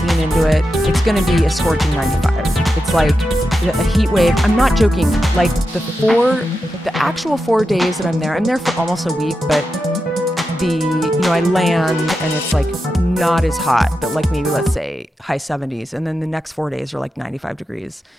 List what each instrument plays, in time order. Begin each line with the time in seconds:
Already playing: synth texture E3 B3
0.09 acid bass E3, kick, clap, open hi-hat
0.20 acid bass E3, closed hi-hat
0.31 analog synth bass E1, analog synth lead A4, open hi-hat
0.41 analog synth bass E1, closed hi-hat
0.52 analog synth lead A4, kick, closed hi-hat
0.73 analog synth bass E1, acid bass E3, analog synth lead G4, open hi-hat
0.84 analog synth bass E1, acid bass D3, closed hi-hat
0.95 acid bass B3, kick, clap, closed hi-hat
1.06 analog synth lead F#4
1.16 analog synth bass E1, acid bass F#3, open hi-hat
1.27 analog synth bass E1, acid bass E3, analog synth lead G4, closed hi-hat
1.38 acid bass B3, kick, closed hi-hat
1.48 acid bass E3, closed hi-hat
1.59 analog synth bass E1, acid bass F#3, analog synth lead A4, open hi-hat
1.70 analog synth bass E1, closed hi-hat
1.81 acid bass E3, kick, clap, closed hi-hat
1.91 acid bass E3, analog synth lead G4, closed hi-hat
2.02 analog synth bass E1, open hi-hat
2.13 analog synth bass E1, closed hi-hat
2.23 synth texture A3, analog synth lead G4, kick, closed hi-hat
2.45 analog synth bass E1, acid bass E3, open hi-hat
2.56 analog synth bass E1, acid bass D3, analog synth lead A4, closed hi-hat
2.66 acid bass B3, kick, clap, closed hi-hat
2.88 analog synth bass E1, acid bass F#3, analog synth lead B4, open hi-hat
2.98 analog synth bass E1, acid bass E3, closed hi-hat
3.09 acid bass B3, kick, closed hi-hat
3.20 acid bass E3, analog synth lead B4, closed hi-hat
3.31 analog synth bass E1, acid bass F#3, open hi-hat
3.41 analog synth bass E1, closed hi-hat
3.52 acid bass E3, kick, clap, open hi-hat
3.63 acid bass E3, closed hi-hat
3.74 analog synth bass E1, analog synth lead A4, open hi-hat
3.84 analog synth bass E1, closed hi-hat
3.95 analog synth lead A4, kick, closed hi-hat
4.06 closed hi-hat
4.16 analog synth bass E1, acid bass E3, analog synth lead G4, open hi-hat
4.27 analog synth bass E1, acid bass D3, closed hi-hat
4.38 acid bass B3, kick, clap, closed hi-hat
4.48 analog synth lead F#4, closed hi-hat
4.59 analog synth bass E1, acid bass F#3, open hi-hat
4.70 analog synth bass E1, acid bass E3, analog synth lead E4, closed hi-hat
4.81 acid bass B3, kick, closed hi-hat
4.91 acid bass E3, closed hi-hat
5.02 analog synth bass E2, acid bass G3, analog synth lead D4, open hi-hat
5.13 analog synth bass E1, clap, closed hi-hat
5.24 acid bass F#3, kick, clap, closed hi-hat
5.34 acid bass E3, analog synth lead B3, closed hi-hat
5.45 analog synth bass E1, acid bass E3, closed hi-hat, open hi-hat
5.50 closed hi-hat
5.56 analog synth bass E1, acid bass E3, closed hi-hat
5.61 closed hi-hat
5.66 synth texture E3 B3, closed hi-hat, downlifter
5.77 closed hi-hat
5.88 acid bass E3, closed hi-hat
5.98 acid bass D3, closed hi-hat
6.09 acid bass B3, clap, closed hi-hat
6.31 acid bass F#3, closed hi-hat
6.41 acid bass E3, closed hi-hat
6.52 acid bass B3, closed hi-hat
6.63 acid bass E3
6.73 acid bass F#3, closed hi-hat
6.84 closed hi-hat
6.95 acid bass E3, clap, closed hi-hat
7.06 acid bass E3, closed hi-hat
7.16 closed hi-hat
7.27 closed hi-hat
7.38 closed hi-hat
7.49 closed hi-hat
7.59 acid bass E3, closed hi-hat
7.70 acid bass D3, closed hi-hat
7.81 acid bass B3, clap, closed hi-hat
8.02 acid bass F#3, closed hi-hat
8.13 acid bass E3, closed hi-hat
8.23 acid bass B3, closed hi-hat
8.34 acid bass E3
8.45 acid bass F#3, closed hi-hat
8.56 closed hi-hat
8.66 acid bass E3, clap, closed hi-hat
8.77 acid bass E3, closed hi-hat
8.88 closed hi-hat
8.99 closed hi-hat
9.09 analog synth lead A4, closed hi-hat
9.20 closed hi-hat
9.31 acid bass E3, closed hi-hat
9.41 acid bass D3, analog synth lead B4, closed hi-hat
9.52 acid bass B3, clap, closed hi-hat
9.74 acid bass F#3, analog synth lead D5, closed hi-hat
9.84 acid bass E3, closed hi-hat
9.95 acid bass B3, closed hi-hat
10.06 acid bass E3, analog synth lead B4
10.16 acid bass F#3, closed hi-hat
10.27 closed hi-hat
10.38 acid bass E3, clap, closed hi-hat
10.48 acid bass E3, closed hi-hat
10.59 analog synth lead B4, closed hi-hat
10.70 closed hi-hat
10.81 analog synth lead B4, closed hi-hat
10.91 closed hi-hat
11.02 acid bass E3, analog synth lead A4, closed hi-hat
11.13 acid bass D3, closed hi-hat
11.23 acid bass B3, clap, closed hi-hat
11.34 analog synth lead G4, closed hi-hat
11.45 acid bass F#3, closed hi-hat
11.56 acid bass E3, analog synth lead A4, closed hi-hat
11.66 acid bass B3, closed hi-hat, reverse cymbal
11.77 acid bass E3
11.88 acid bass F#4, analog synth lead B4, closed hi-hat
11.98 acid bass F#4, closed hi-hat
12.09 acid bass F#3, clap, closed hi-hat
12.20 acid bass E3, analog synth lead B4, closed hi-hat
12.31 closed hi-hat
12.41 closed hi-hat
12.52 synth texture E3 B3, analog synth lead G4, kick, closed hi-hat
12.63 closed hi-hat
12.73 acid bass E3, open hi-hat
12.84 acid bass D3, analog synth lead A4, closed hi-hat
12.95 acid bass B3, kick, closed hi-hat
13.16 acid bass F#3, analog synth lead B4, open hi-hat
13.27 acid bass E3, closed hi-hat
13.38 acid bass B3, kick, closed hi-hat
13.48 acid bass E3, analog synth lead B4
13.59 acid bass F#3, open hi-hat
13.70 closed hi-hat
13.81 acid bass E3, kick, open hi-hat
13.91 acid bass E3, closed hi-hat
14.02 analog synth lead A4, open hi-hat
14.13 closed hi-hat
14.23 analog synth lead A4, kick, closed hi-hat
14.34 closed hi-hat
14.45 acid bass E3, analog synth lead G4, open hi-hat
14.56 acid bass D3, closed hi-hat
14.66 acid bass B3, kick, closed hi-hat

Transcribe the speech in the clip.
lean into it. It's going to be a scorching 95. It's like a heat wave. I'm not joking. Like the four, the actual four days that I'm there, I'm there for almost a week, but the you know I land and it's like not as hot, but like maybe let's say high 70s, and then the next four days are like 95 degrees.